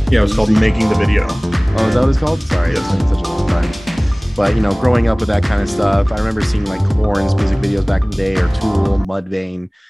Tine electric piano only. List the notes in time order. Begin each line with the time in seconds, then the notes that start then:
0.56 F3 A3 C4 E4 F4
0.80 F3 A3 C4 E4 F4
1.18 F3 A3 C4 E4 F4
1.67 F3 A3 C4 E4 F4
1.77 F3 G3 C4 D4 F4
2.51 F3 G3 C4 D4 F4
2.75 F3 G3 C4 D4 A4
3.00 F3 G3 C4 D4 F4
3.24 F3 G3 C4 D4 F4
3.49 F3 G3 C4 D4 F4
4.46 F3 A3 C4 E4 F4
4.70 F3 A3 C4 E4 F4
5.09 F3 A3 C4 E4 F4
5.58 F3 A3 C4 E4 F4
5.68 F3 G3 C4 D4 F4
6.41 F3 G3 C4 D4 F4
6.66 F3 G3 C4 D4 A4
6.90 F3 G3 C4 D4 F4
7.14 F3 G3 C4 D4 F4
7.39 F3 G3 C4 D4 F4
8.36 F3 A3 C4 E4 F4
8.61 F3 A3 C4 E4 F4
8.99 F3 A3 C4 E4 F4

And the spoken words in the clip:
Yeah, it was called Making the Video. Oh, is that what it's called? Sorry, Yes. it's been such a long time. But you know, growing up with that kind of stuff, I remember seeing like Korn's music videos back in the day, or Tool, Mudvayne,